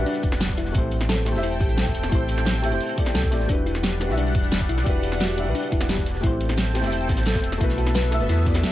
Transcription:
Already playing: analog synth pad G3 D4 F#5, felt piano G3 D4 E5
0.00 felt piano E4 F#4 B4
0.06 synth arpeggio sound D4, closed hi-hat, open hi-hat, shaker
0.15 closed hi-hat
0.23 sub bass E1, kick, closed hi-hat, shaker
0.31 snare, shaker
0.40 snare, closed hi-hat, shaker
0.49 kick, snare, closed hi-hat
0.57 synth arpeggio sound E4, snare, closed hi-hat, open hi-hat
0.66 snare, shaker
0.72 sub bass A1, felt piano A3 C4 E4, analog synth pad C4 A4 G5, kick, closed hi-hat, shaker
0.77 felt piano G4 C5
0.91 closed hi-hat
1.01 snare, closed hi-hat, shaker
1.09 synth arpeggio sound A4, snare, closed hi-hat, shaker
1.17 snare
1.25 felt piano A3 C4 E4 G4 C5, snare, closed hi-hat, open hi-hat, shaker
1.32 sub bass E1, felt piano A3 C4 E4, snare
1.36 felt piano G4 E5
1.43 synth arpeggio sound E4, closed hi-hat, shaker
1.52 closed hi-hat
1.60 sub bass A1, synth arpeggio sound G4, kick, closed hi-hat, shaker
1.69 shaker
1.78 synth arpeggio sound A4, snare, closed hi-hat, shaker
1.86 kick, snare, closed hi-hat
1.94 sub bass E1, closed hi-hat, open hi-hat
2.03 snare, shaker
2.09 sub bass A1, felt piano A3 C4 E4, synth arpeggio sound E4, kick, closed hi-hat, shaker
2.13 felt piano G4 C5
2.29 closed hi-hat
2.38 snare, closed hi-hat, shaker
2.45 snare, closed hi-hat, shaker
2.55 snare
2.62 felt piano A3 C4 E4 G4 E5, synth arpeggio sound G4, closed hi-hat, open hi-hat, shaker
2.71 sub bass E1, felt piano A3 C4 E4 G4 C5, closed hi-hat
2.81 closed hi-hat, open hi-hat, shaker
2.89 closed hi-hat
2.96 felt piano A3 C4 E4 G4 D5, kick, closed hi-hat, shaker
3.06 snare, shaker
3.14 sub bass C2, synth arpeggio sound A4, snare, closed hi-hat, shaker
3.23 kick, snare, closed hi-hat
3.31 sub bass A1, felt piano A3 C4 E4 G4 D5, snare, closed hi-hat, open hi-hat
3.40 snare, shaker
3.47 sub bass E1, felt piano G3 D4 E4, analog synth pad G3 D4 F#5, synth arpeggio sound D4, kick, closed hi-hat, shaker
3.51 felt piano F#4 B4
3.66 synth arpeggio sound E4, closed hi-hat
3.75 snare, closed hi-hat, shaker
3.83 synth arpeggio sound G4, snare, closed hi-hat, shaker
3.92 snare
3.99 felt piano G3 D4 E4 F#4 B4, snare, closed hi-hat, open hi-hat, shaker
4.06 sub bass B1, felt piano G3 D4 E4, snare
4.11 felt piano F#4 E5
4.17 synth arpeggio sound D4, closed hi-hat, shaker
4.26 closed hi-hat
4.34 sub bass E1, kick, closed hi-hat, shaker
4.43 shaker
4.52 snare, closed hi-hat, shaker
4.61 kick, snare, closed hi-hat
4.69 sub bass B1, synth arpeggio sound E4, closed hi-hat, open hi-hat
4.78 snare, shaker
4.83 sub bass E1, felt piano G3 D4 E4, kick, closed hi-hat, shaker
4.88 felt piano F#4 B4
5.03 closed hi-hat
5.12 snare, closed hi-hat, shaker
5.20 synth arpeggio sound F#4, snare, closed hi-hat, shaker
5.30 snare
5.36 felt piano G3 D4 E4 F#4 E5, closed hi-hat, open hi-hat, shaker
5.43 sub bass B1, felt piano G3 D4 E4, closed hi-hat
5.48 felt piano F#4 B4
5.55 synth arpeggio sound D4, closed hi-hat, open hi-hat, shaker
5.63 closed hi-hat
5.72 sub bass E1, synth arpeggio sound E4, kick, closed hi-hat, shaker
5.81 snare, shaker
5.89 synth arpeggio sound G4, snare, closed hi-hat, shaker
5.98 kick, snare, closed hi-hat
6.06 snare, closed hi-hat, open hi-hat
6.15 snare, shaker
6.21 sub bass A1, felt piano A3 C4 E4, analog synth pad C4 A4 G5, synth arpeggio sound E4, kick, closed hi-hat, shaker
6.25 felt piano G4 C5
6.41 closed hi-hat
6.49 snare, closed hi-hat, shaker
6.57 snare, closed hi-hat, shaker
6.66 snare
6.74 felt piano A3 C4 E4 G4 C5, synth arpeggio sound G4, snare, closed hi-hat, open hi-hat, shaker
6.81 sub bass E1, felt piano A3 C4 E4, snare, closed hi-hat
6.85 felt piano G4 E5
6.92 closed hi-hat, shaker
7.00 closed hi-hat
7.09 sub bass A1, kick, snare, closed hi-hat, shaker
7.17 snare, closed hi-hat, shaker
7.26 synth arpeggio sound A4, snare, closed hi-hat, shaker
7.34 kick, snare, closed hi-hat
7.44 sub bass E1, closed hi-hat, open hi-hat
7.52 snare, shaker
7.58 sub bass B1, felt piano A3 B3 E4, analog synth pad B3 E5, synth arpeggio sound E4, kick, closed hi-hat, shaker
7.62 felt piano F#4 B4
7.69 snare
7.78 synth arpeggio sound F#4, closed hi-hat
7.87 snare, closed hi-hat, shaker
7.94 synth arpeggio sound B4, snare, closed hi-hat, shaker
8.03 snare
8.11 felt piano A3 B3 E4 F#4 E5, snare, closed hi-hat, open hi-hat, shaker
8.19 sub bass F#1, felt piano A3 B3 E4 F#4 B4, closed hi-hat
8.29 sub bass E2, synth arpeggio sound E4, snare, closed hi-hat, shaker
8.38 snare, closed hi-hat
8.45 felt piano A3 B3 E4 F#4 D5, kick, snare, closed hi-hat, shaker
8.54 snare, closed hi-hat, shaker
8.63 snare, closed hi-hat, shaker

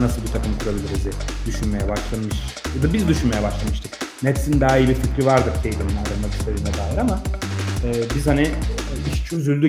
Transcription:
Already playing: detuned saw bass A#1
0.09 kick, snare, closed hi-hat
0.18 closed hi-hat
0.26 closed hi-hat, shaker
0.35 cross-stick, closed hi-hat
0.43 kick, snare, closed hi-hat
0.52 closed hi-hat
0.61 snare, closed hi-hat, shaker
0.69 cross-stick, snare, shaker
0.78 detuned saw bass D2, closed hi-hat, open hi-hat
0.86 snare, shaker
0.95 fm bass G1, kick, closed hi-hat, shaker
1.12 detuned saw bass G1, closed hi-hat, shaker
1.20 cross-stick, snare, shaker
1.28 snare, closed hi-hat, shaker
1.37 closed hi-hat
1.46 detuned saw bass G1, closed hi-hat
1.54 cross-stick, closed hi-hat
1.63 detuned saw bass F1, kick, closed hi-hat, shaker
1.71 closed hi-hat
1.79 kick, closed hi-hat
1.88 cross-stick
1.97 snare, closed hi-hat, shaker
2.05 snare, shaker
2.14 cross-stick, closed hi-hat
2.23 shaker
2.31 detuned saw bass C2, kick, closed hi-hat, shaker
2.48 snare, closed hi-hat, shaker
2.57 cross-stick, snare, shaker
2.64 detuned saw bass D#2, snare, closed hi-hat, shaker
2.82 kick, snare, closed hi-hat
2.91 closed hi-hat
2.98 closed hi-hat, shaker
3.08 cross-stick, closed hi-hat
3.16 kick, snare, closed hi-hat
3.25 closed hi-hat
3.33 snare, closed hi-hat, shaker
3.42 cross-stick, snare, shaker
3.50 detuned saw bass G1, closed hi-hat, open hi-hat
3.58 snare, shaker
3.67 kick, closed hi-hat, shaker
3.84 closed hi-hat, shaker
3.92 cross-stick, snare, shaker
4.01 snare, closed hi-hat, shaker
4.10 closed hi-hat
4.18 closed hi-hat
4.27 cross-stick, closed hi-hat
4.36 kick, closed hi-hat, shaker
4.44 closed hi-hat
4.53 detuned saw bass A#1, kick, closed hi-hat
4.61 cross-stick
4.69 snare, closed hi-hat, shaker
4.78 snare, shaker
4.86 cross-stick, closed hi-hat
4.95 shaker
5.04 detuned saw bass C2, kick, closed hi-hat, shaker
5.21 snare, closed hi-hat, shaker
5.29 cross-stick, snare, shaker
5.37 detuned saw bass D#2, snare, closed hi-hat, shaker
5.55 kick, snare, closed hi-hat
5.63 closed hi-hat
5.72 closed hi-hat, shaker
5.80 cross-stick, closed hi-hat
5.89 kick, snare, closed hi-hat
5.98 closed hi-hat
6.06 snare, closed hi-hat, shaker
6.14 cross-stick, snare, shaker
6.23 detuned saw bass G1, closed hi-hat, open hi-hat
6.31 snare, shaker
6.40 detuned saw bass C2, kick, closed hi-hat, shaker
6.57 fm bass D#2, closed hi-hat, shaker
6.66 cross-stick, snare, closed hi-hat, shaker
6.74 snare, closed hi-hat, shaker
6.83 closed hi-hat, shaker
6.91 kick, closed hi-hat
7.00 cross-stick, closed hi-hat
7.08 kick, closed hi-hat, swell, shaker
7.17 closed hi-hat
7.25 kick, closed hi-hat
7.34 cross-stick, closed hi-hat
7.42 fm bass G2, snare, closed hi-hat, shaker
7.50 snare, closed hi-hat, shaker
7.59 snare, closed hi-hat
7.68 snare, closed hi-hat, shaker
7.76 detuned saw bass G1, kick, closed hi-hat, shaker
7.93 snare, closed hi-hat, shaker
8.02 cross-stick, snare, shaker
8.10 detuned saw bass A#1, snare, closed hi-hat, shaker
8.27 kick, snare, closed hi-hat
8.36 closed hi-hat
8.45 closed hi-hat, shaker
8.53 cross-stick, closed hi-hat
8.62 kick, snare, closed hi-hat
8.70 detuned saw bass A1, closed hi-hat
8.78 snare, closed hi-hat, shaker
8.86 cross-stick, snare, shaker
8.96 detuned saw bass D2, closed hi-hat, open hi-hat
9.04 snare, shaker
9.13 kick, closed hi-hat, shaker
9.30 closed hi-hat, shaker

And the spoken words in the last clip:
nasıl bir takım kurabiliriz'i düşünmeye başlamış ya da biz düşünmeye başlamıştık. Nets'in daha iyi bir fikri vardır KD'nin ayrılmak istediğine dair ama e, biz hani iş çözüldü